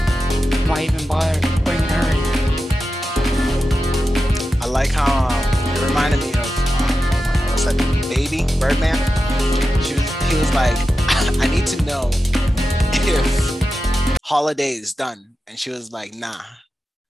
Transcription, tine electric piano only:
0.30 0.73 C4 medium
0.30 0.73 F4 medium
0.30 0.73 G#4 loud
0.76 0.83 C4 medium
0.76 0.83 F4 medium
0.76 0.83 A#4 loud
2.12 2.55 C4 medium
2.12 2.55 F4 medium
2.12 2.55 G#4 loud
2.58 2.65 C4 medium
2.58 2.65 F4 medium
2.58 2.65 A#4 loud
3.16 3.46 C4 loud
3.16 3.46 F4 medium
3.16 3.46 G#4 loud
3.48 3.92 C4 medium
3.48 3.92 F4 medium
3.48 3.92 G#4 medium
3.94 4.37 C4 medium
3.94 4.37 F4 medium
3.94 4.37 G#4 loud
4.40 4.47 C4 medium
4.40 4.47 F4 medium
4.40 4.47 A#4 loud
5.76 6.19 C4 medium
5.76 6.19 F4 medium
5.76 6.19 G#4 loud
6.21 6.28 C4 medium
6.21 6.28 F4 medium
6.21 6.28 A#4 loud
7.57 8.01 C4 medium
7.57 8.01 F4 medium
7.57 8.01 G#4 loud
8.03 8.10 C4 medium
8.03 8.10 F4 medium
8.03 8.10 A#4 loud
9.39 9.82 C4 medium
9.39 9.83 F4 medium
9.39 9.83 G#4 loud
9.85 9.92 C4 medium
9.85 9.92 F4 medium
9.85 9.92 A#4 loud
11.21 11.64 C4 medium
11.21 11.64 F4 medium
11.21 11.64 G#4 loud
11.67 11.74 C4 medium
11.67 11.74 F4 medium
11.67 11.74 A#4 loud
13.03 13.46 C4 medium
13.03 13.46 F4 medium
13.03 13.46 G#4 loud
13.48 13.56 C4 medium
13.48 13.56 F4 medium
13.48 13.56 A#4 loud

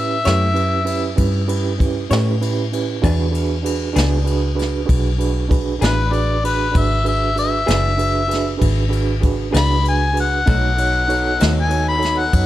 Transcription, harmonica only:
0.00 1.16 E5 medium
5.82 6.14 B4 medium
6.13 6.43 D5 medium
6.45 6.79 B4 medium
6.78 7.07 E5 medium
7.08 7.37 E5 medium
7.39 8.59 E5 medium
9.57 9.86 B5 medium
9.88 10.17 G#5 medium
10.20 11.54 F#5 medium
11.60 11.88 G#5 medium
11.89 12.20 B5 medium
12.19 12.46 F#5 medium

